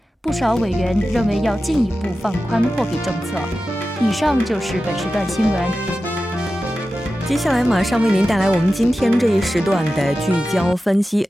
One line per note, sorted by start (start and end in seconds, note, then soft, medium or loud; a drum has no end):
0.28 0.69 A#1 medium
0.28 0.52 F3 medium
0.28 0.52 F4 medium
0.28 0.52 F5 medium
0.28 high bongo medium
0.28 high conga soft
0.28 long guiro medium
0.42 high bongo soft
0.42 high conga soft
0.42 claves medium
0.57 0.69 A#3 medium
0.57 0.70 A#4 medium
0.57 0.70 C5 medium
0.57 high bongo medium
0.57 high conga medium
0.57 short guiro medium
0.71 1.13 F1 medium
0.71 0.97 F3 medium
0.71 0.97 F4 medium
0.71 0.97 F5 medium
0.71 high bongo soft
0.71 high conga soft
0.71 short guiro medium
0.86 high bongo medium
0.86 high conga soft
0.86 long guiro medium
1.01 1.14 A3 medium
1.01 1.14 A4 medium
1.01 1.14 C5 medium
1.01 high conga soft
1.01 claves medium
1.15 1.84 C2 medium
1.15 1.29 F3 medium
1.15 1.29 F4 medium
1.15 1.29 F5 medium
1.15 high bongo soft
1.15 low bongo medium
1.15 high conga medium
1.15 short guiro medium
1.30 1.55 D#3 medium
1.30 1.56 D#4 medium
1.30 1.56 D#5 medium
1.30 high bongo soft
1.30 high conga soft
1.30 short guiro medium
1.45 high bongo medium
1.45 high conga soft
1.45 long guiro medium
1.45 claves medium
1.60 1.85 G3 medium
1.60 1.85 G4 medium
1.60 1.85 A#4 medium
1.60 high bongo soft
1.60 high conga soft
1.74 high bongo medium
1.74 high conga medium
1.74 short guiro medium
1.89 2.17 D#2 medium
1.89 2.14 G3 medium
1.89 2.14 G4 medium
1.89 2.14 A#4 medium
1.89 high bongo soft
1.89 high conga soft
1.89 short guiro medium
2.04 high bongo medium
2.04 high conga soft
2.04 long guiro medium
2.04 claves medium
2.19 2.33 C2 medium
2.19 2.43 G3 medium
2.19 2.44 G4 medium
2.19 2.44 A#4 medium
2.19 high conga soft
2.33 3.02 A#1 medium
2.33 2.48 A#3 medium
2.33 2.48 D4 medium
2.33 high bongo soft
2.33 low bongo medium
2.33 high conga medium
2.33 short guiro medium
2.33 claves medium
2.48 2.61 F3 medium
2.48 2.63 C4 medium
2.48 2.63 D#4 medium
2.48 2.61 F4 medium
2.48 2.61 A#4 medium
2.48 high bongo soft
2.48 short guiro medium
2.63 2.88 D3 medium
2.63 2.88 D4 medium
2.63 2.92 D4 medium
2.63 2.91 F4 medium
2.63 2.88 D5 medium
2.63 high bongo medium
2.63 high timbale medium
2.63 long guiro medium
2.78 high bongo soft
2.78 high conga soft
2.78 high timbale medium
2.78 claves medium
2.93 3.05 F3 medium
2.93 3.21 D4 medium
2.93 3.05 F4 medium
2.93 3.21 F4 medium
2.93 3.06 A#4 medium
2.93 high bongo medium
2.93 high conga medium
2.93 low timbale medium
2.93 short guiro medium
3.08 3.49 F2 medium
3.08 3.32 D3 medium
3.08 3.32 D4 medium
3.08 3.32 D5 medium
3.08 high bongo soft
3.08 high conga soft
3.08 high timbale medium
3.08 short guiro medium
3.22 3.52 F4 medium
3.22 3.51 A#4 medium
3.22 high bongo medium
3.22 high conga soft
3.22 long guiro medium
3.37 3.61 F3 medium
3.37 3.62 F4 medium
3.37 3.62 A#4 medium
3.37 high conga soft
3.37 high timbale medium
3.37 claves medium
3.52 4.20 G2 medium
3.52 3.66 F4 medium
3.52 3.66 A#4 medium
3.52 high bongo soft
3.52 low bongo medium
3.52 high conga medium
3.52 high timbale medium
3.52 low timbale medium
3.52 short guiro medium
3.66 3.91 D3 medium
3.66 3.91 D4 medium
3.66 3.97 D4 medium
3.66 3.96 A4 medium
3.66 3.91 D5 medium
3.66 high bongo soft
3.66 high conga soft
3.66 short guiro medium
3.81 high bongo medium
3.81 high conga soft
3.81 high timbale medium
3.81 long guiro medium
3.81 claves medium
3.96 4.20 D3 medium
3.96 4.20 D4 medium
3.96 4.25 D#4 medium
3.96 4.25 G4 loud
3.96 4.21 D5 medium
3.96 high bongo soft
3.96 high conga soft
3.96 high timbale medium
4.11 high bongo medium
4.11 high conga medium
4.11 low timbale medium
4.11 short guiro medium
4.25 4.67 D2 medium
4.25 4.50 G3 medium
4.25 4.40 D#4 medium
4.25 4.50 G4 medium
4.25 4.40 G4 medium
4.25 4.50 B4 medium
4.25 high bongo soft
4.25 high conga soft
4.25 high timbale medium
4.25 short guiro medium
4.40 4.56 B3 medium
4.40 4.55 D4 medium
4.40 high bongo medium
4.40 high conga soft
4.40 high timbale medium
4.40 long guiro medium
4.40 claves medium
4.55 4.79 G3 medium
4.55 4.69 D4 medium
4.55 4.69 F4 medium
4.55 4.80 G4 medium
4.55 4.80 B4 medium
4.55 high conga soft
4.55 high timbale medium
4.69 5.38 C2 medium
4.69 4.84 B3 medium
4.69 4.84 D#4 medium
4.69 high bongo soft
4.69 low bongo medium
4.69 high conga medium
4.69 high timbale medium
4.69 low timbale medium
4.69 short guiro medium
4.69 claves medium
4.84 4.97 G3 medium
4.84 4.99 D4 medium
4.84 4.99 F4 medium
4.84 4.97 G4 medium
4.84 4.97 C5 medium
4.84 high bongo soft
4.84 high conga medium
4.84 high timbale medium
4.84 short guiro medium
4.99 5.23 D#3 medium
4.99 5.23 D#4 medium
4.99 5.29 D#4 medium
4.99 5.29 G4 medium
4.99 5.24 D#5 medium
4.99 high bongo medium
4.99 high conga soft
4.99 high timbale medium
4.99 long guiro medium
5.14 high bongo soft
5.14 high conga soft
5.14 high timbale medium
5.14 claves medium
5.28 5.41 G3 medium
5.28 5.57 D#4 medium
5.28 5.41 G4 medium
5.28 5.57 G4 medium
5.28 5.41 C5 medium
5.28 high bongo medium
5.28 high conga medium
5.28 low timbale medium
5.28 short guiro medium
5.43 5.85 C2 medium
5.43 5.68 D#3 medium
5.43 5.68 D#4 medium
5.43 5.68 D#5 medium
5.43 high bongo soft
5.43 high conga soft
5.43 high timbale medium
5.43 short guiro medium
5.58 5.87 G4 medium
5.58 5.88 C5 medium
5.58 high bongo medium
5.58 high conga soft
5.58 long guiro medium
5.73 5.98 G3 medium
5.73 5.98 G4 medium
5.73 high conga soft
5.73 high timbale medium
5.73 claves medium
5.88 6.56 F2 medium
5.88 5.95 G4 medium
5.88 5.96 C5 medium
5.88 high bongo soft
5.88 low bongo medium
5.88 high conga medium
5.88 high timbale medium
5.88 low timbale medium
5.88 short guiro medium
6.02 6.27 F3 medium
6.02 6.27 F4 medium
6.02 6.31 F4 medium
6.02 6.31 A4 loud
6.02 6.28 F5 medium
6.02 high bongo soft
6.02 high conga soft
6.02 short guiro medium
6.17 high bongo medium
6.17 high conga soft
6.17 high timbale medium
6.17 long guiro medium
6.17 claves medium
6.32 6.56 F3 medium
6.32 6.61 D#4 medium
6.32 6.57 F4 medium
6.32 6.61 G4 medium
6.32 6.57 F5 medium
6.32 high bongo soft
6.32 high conga soft
6.32 high timbale medium
6.47 high bongo medium
6.47 high conga medium
6.47 low timbale medium
6.47 short guiro medium
6.61 7.03 C2 medium
6.61 6.86 A3 medium
6.61 6.76 D#4 medium
6.61 6.76 G4 medium
6.61 6.86 A4 medium
6.61 6.86 C5 medium
6.61 high bongo soft
6.61 high conga soft
6.61 high timbale medium
6.61 short guiro medium
6.76 6.85 A3 medium
6.76 6.84 D4 medium
6.76 high bongo medium
6.76 high conga soft
6.76 high timbale medium
6.76 long guiro medium
6.76 claves medium
6.91 7.16 A3 medium
6.91 7.06 D4 medium
6.91 7.06 F4 medium
6.91 7.16 A4 medium
6.91 7.16 C5 medium
6.91 high conga soft
6.91 high timbale medium
7.06 7.74 A#1 loud
7.06 7.22 A3 medium
7.06 7.21 D4 medium
7.06 high bongo soft
7.06 low bongo medium
7.06 high conga medium
7.06 high timbale medium
7.06 low timbale medium
7.06 short guiro medium
7.06 claves medium
7.21 7.33 F3 medium
7.21 7.28 C4 medium
7.21 7.28 D#4 medium
7.21 7.33 F4 medium
7.21 7.34 A#4 medium
7.21 high bongo soft
7.21 high conga medium
7.21 high timbale medium
7.21 short guiro medium
7.35 7.60 D3 medium
7.35 7.60 D4 medium
7.35 7.64 D4 medium
7.35 7.63 F4 medium
7.35 7.60 D5 medium
7.35 high bongo medium
7.35 high conga soft
7.35 high timbale medium
7.35 long guiro medium
7.50 high bongo soft
7.50 high conga soft
7.50 high timbale medium
7.50 claves medium
7.65 7.78 F3 medium
7.65 7.93 D4 medium
7.65 7.78 F4 medium
7.65 7.93 F4 medium
7.65 7.78 A#4 medium
7.65 high bongo medium
7.65 high conga medium
7.65 low timbale medium
7.65 short guiro medium
7.80 8.21 D2 medium
7.80 8.04 D3 medium
7.80 8.04 D4 medium
7.80 8.05 D5 medium
7.80 high bongo soft
7.80 high conga soft
7.80 high timbale medium
7.80 short guiro medium
7.95 8.25 F4 medium
7.95 8.24 A#4 loud
7.95 high bongo medium
7.95 high conga soft
7.95 long guiro medium
8.09 8.34 F3 medium
8.09 8.34 F4 medium
8.09 8.34 A#4 medium
8.09 high conga soft
8.09 high timbale medium
8.09 claves medium
8.24 8.93 G1 medium
8.24 8.32 F4 medium
8.24 8.32 A#4 medium
8.24 high bongo soft
8.24 low bongo medium
8.24 high conga medium
8.24 high timbale medium
8.24 low timbale medium
8.24 short guiro medium
8.39 8.63 D3 medium
8.39 8.64 D4 medium
8.39 8.67 D4 medium
8.39 8.67 A4 medium
8.39 8.64 D5 medium
8.39 high bongo soft
8.39 high conga soft
8.39 short guiro medium
8.53 high bongo medium
8.53 high conga soft
8.53 high timbale medium
8.53 long guiro medium
8.53 claves medium
8.68 8.93 D3 medium
8.68 8.93 D4 medium
8.68 8.93 D5 medium
8.68 high bongo soft
8.68 high conga soft
8.68 high timbale medium
8.83 high bongo medium
8.83 high conga medium
8.83 low timbale medium
8.83 short guiro medium
8.98 9.39 G2 medium
8.98 9.23 G3 medium
8.98 9.12 D#4 medium
8.98 9.23 G4 medium
8.98 9.12 G4 medium
8.98 9.23 A#4 medium
8.98 high bongo soft
8.98 high conga soft
8.98 high timbale medium
8.98 short guiro medium
9.12 9.28 A#3 medium
9.12 9.28 D4 medium
9.12 high bongo medium
9.12 high conga soft
9.12 high timbale loud
9.12 long guiro medium
9.12 claves medium
9.27 9.52 G3 medium
9.27 9.42 D4 medium
9.27 9.42 F4 medium
9.27 9.52 G4 medium
9.27 9.52 A#4 medium
9.27 high conga soft
9.27 high timbale medium
9.42 10.11 D#2 medium
9.42 9.57 G3 medium
9.42 9.57 C4 medium
9.42 high bongo soft
9.42 low bongo medium
9.42 high conga medium
9.42 high timbale medium
9.42 low timbale medium
9.42 short guiro medium
9.42 claves medium
9.57 9.69 G3 medium
9.57 9.73 A#3 medium
9.57 9.73 D4 medium
9.57 9.69 G4 medium
9.57 9.70 A#4 medium
9.57 high bongo soft
9.57 high conga medium
9.57 high timbale medium
9.57 short guiro medium
9.72 9.96 D#3 medium
9.72 10.01 C4 medium
9.72 9.96 D#4 medium
9.72 10.01 D#4 medium
9.72 9.96 D#5 medium
9.72 high bongo medium
9.72 high conga soft
9.72 high timbale medium
9.72 long guiro medium
9.86 high bongo soft
9.86 high conga soft
9.86 high timbale medium
9.86 claves medium
10.01 10.14 G3 medium
10.01 10.29 C4 medium
10.01 10.29 D#4 medium
10.01 10.14 G4 medium
10.01 10.14 A#4 medium
10.01 high bongo medium
10.01 high conga medium
10.01 low timbale medium
10.01 short guiro medium
10.15 10.57 A#1 medium
10.15 10.40 D#3 medium
10.15 10.40 D#4 medium
10.15 10.41 D#5 medium
10.15 high bongo soft
10.15 high conga soft
10.15 high timbale medium
10.15 short guiro medium
10.31 10.59 G4 medium
10.31 10.58 A#4 loud
10.31 high bongo medium
10.31 high conga soft
10.31 long guiro medium
10.45 10.70 G3 medium
10.45 10.70 G4 medium
10.45 10.70 A#4 medium
10.45 high conga soft
10.45 high timbale medium
10.45 claves medium
10.60 10.73 F1 loud
10.60 10.73 G4 medium
10.60 10.73 A#4 medium
10.60 high bongo soft
10.60 low bongo medium
10.60 high conga medium
10.60 high timbale medium
10.60 low timbale medium
10.60 short guiro medium